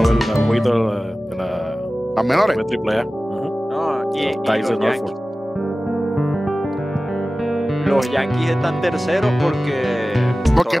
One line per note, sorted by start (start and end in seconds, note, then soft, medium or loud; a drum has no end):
0.00 0.34 D2 medium
0.00 0.62 G3 medium
0.00 0.62 E4 medium
0.05 0.20 B2 loud
0.05 0.24 D6 medium
0.05 kick loud
0.05 cabasa soft
0.21 cross-stick medium
0.21 cabasa soft
0.34 0.56 A2 loud
0.34 0.51 D4 medium
0.34 0.65 D5 medium
0.34 low conga medium
0.66 3.08 D2 medium
0.66 3.08 B2 medium
0.66 3.08 F#3 medium
0.66 1.29 D5 medium
1.28 1.90 C#5 medium
1.89 2.52 B4 medium
2.50 3.11 A4 medium
3.10 5.53 A2 medium
3.10 5.53 G3 medium
3.10 5.53 C#4 medium
3.10 5.22 G4 medium
5.55 10.41 G2 medium
5.55 7.98 D3 medium
5.55 5.72 G3 medium
5.55 7.98 A#3 medium
5.87 6.16 A#3 medium
6.17 6.32 D3 medium
6.34 6.46 G3 medium
6.47 6.64 G4 medium
6.64 6.77 D4 medium
6.78 7.07 D3 medium
7.08 7.25 G3 medium
7.39 7.68 A#3 medium
7.69 7.85 D3 medium
7.86 7.99 G3 medium
7.99 8.16 B3 medium
7.99 10.43 B3 medium
7.99 10.43 F#4 medium
8.17 8.29 G3 medium
8.30 8.60 B2 medium
8.61 8.78 D3 medium
8.92 9.21 F#3 medium
9.23 9.38 B2 medium
9.40 9.52 D3 medium
9.54 9.69 D3 medium
9.84 9.94 G3 medium
10.15 10.30 B2 medium
10.45 10.56 D2 medium
10.45 10.60 B2 medium
10.45 10.60 A4 loud
10.45 10.60 F#5 medium
10.45 kick loud
10.45 low conga medium
10.45 cabasa medium